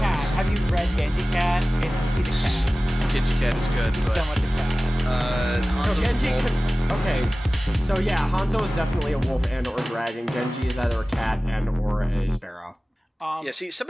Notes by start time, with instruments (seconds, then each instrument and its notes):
Already playing: wobble bass E1
0.14 snare, closed hi-hat, crash
0.48 kick
0.56 wobble bass E1, closed hi-hat, crash
0.69 kick
0.77 wobble bass B1, kick, open hi-hat
0.98 wobble bass E1, kick, closed hi-hat, crash
1.19 closed hi-hat
1.32 closed hi-hat
1.41 closed hi-hat, crash
1.62 closed hi-hat
1.83 snare, closed hi-hat, crash
2.17 kick
2.25 closed hi-hat, crash
2.46 wobble bass A1, kick, open hi-hat
2.67 wobble bass E1, kick, closed hi-hat, crash
2.88 closed hi-hat
3.01 snare, closed hi-hat
3.09 closed hi-hat, crash
3.31 closed hi-hat
3.52 snare, closed hi-hat, crash
3.86 kick
3.94 closed hi-hat, crash
4.07 kick
4.15 kick, open hi-hat
4.36 wobble bass E1, kick, closed hi-hat, crash
4.58 closed hi-hat
4.70 closed hi-hat
4.78 closed hi-hat, crash
5.00 closed hi-hat
5.21 snare, closed hi-hat, crash
5.42 wobble bass B1
5.55 kick
5.63 closed hi-hat, crash
5.84 kick, open hi-hat
6.05 wobble bass E1, kick, closed hi-hat, crash
6.26 closed hi-hat
6.39 snare, closed hi-hat
6.48 closed hi-hat, crash
6.69 closed hi-hat
6.90 snare, closed hi-hat, crash
7.24 kick
7.32 closed hi-hat, crash
7.45 kick
7.53 kick, open hi-hat
7.66 wobble bass A1
7.74 wobble bass E1, kick, closed hi-hat
7.96 closed hi-hat
8.09 closed hi-hat
8.17 closed hi-hat
8.38 closed hi-hat
8.59 snare, closed hi-hat
8.93 kick
9.01 closed hi-hat
9.22 wobble bass A1, kick, closed hi-hat
9.44 kick, closed hi-hat
9.65 closed hi-hat
9.78 snare, closed hi-hat
9.86 closed hi-hat
10.07 closed hi-hat
10.28 snare, closed hi-hat
10.62 kick
10.70 closed hi-hat
10.83 kick
10.91 kick, closed hi-hat
11.12 wobble bass E1, kick, snare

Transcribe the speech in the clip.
cat. Have you read Genji Cat? It's he's a cat. Genji Cat is good, He's but so much a cat. uh, Hanzo's so Genji a wolf. can. Okay, so yeah, Hanzo is definitely a wolf and or dragon. Genji is either a cat and or a sparrow. Um, Yeah, see, some,